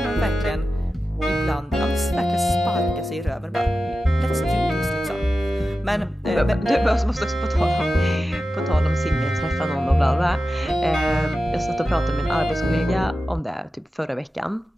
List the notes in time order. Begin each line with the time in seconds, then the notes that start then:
Already playing: G#1
0.04 G#2 G#3
0.16 F#1 F3 A#3 D#4 G#4 C#5
0.41 G#2 G#3
0.54 F1
0.94 G#1
1.18 D#3
1.22 D#4
1.32 B1
1.58 muted upright bass stroke
1.72 C#2 C#3 G#3 C#4 F#4 B4 F5
2.10 F2 F3 F4
2.49 F#2
2.74 F3 B3 F4 A#4 D#5
2.88 G#2
3.27 G#2
3.51 A#2 A#3
3.66 G2
3.92 muted upright bass stroke
4.04 D#2 C3 C4
4.30 A#3 C4 D#4 G4 C5
4.43 A#1 F3 F4
4.69 D#3 D#4
4.83 G1
5.08 G2 G3
5.21 C2
5.60 G#1
5.99 G1
6.25 G#3 A#3 C#4 F4 A#4
6.38 A#1
6.63 A#2 A#3, muted upright bass stroke
6.76 C2
7.15 C#2 C3 C4
7.55 D#2 F3 F4
7.80 D#3 D#4
7.95 F2 A#3 C4 D#4 G4 C5
8.32 G2 C3 C4
8.58 C4 C#4 F4 G#4 C#5
8.73 D#2
9.11 A#2
9.25 G2
9.38 D#2
9.51 F2
9.74 A#2 A#3
9.90 D#2
10.24 B2 C3 B3
10.29 C#2 C4
10.66 C2 D#3 F3 D#4 F4
10.92 D#3 D#4
11.08 A#1
11.31 A#2 A#3
11.46 G1
11.72 muted upright bass stroke
11.85 A1 C3 C4
12.22 G#1 F3
12.26 F4
12.47 D#3 D#4
12.62 A#1 B3 C#4 E4 G#4 C#5
12.88 A#3 C4 D#4 G4 C5
13.02 C2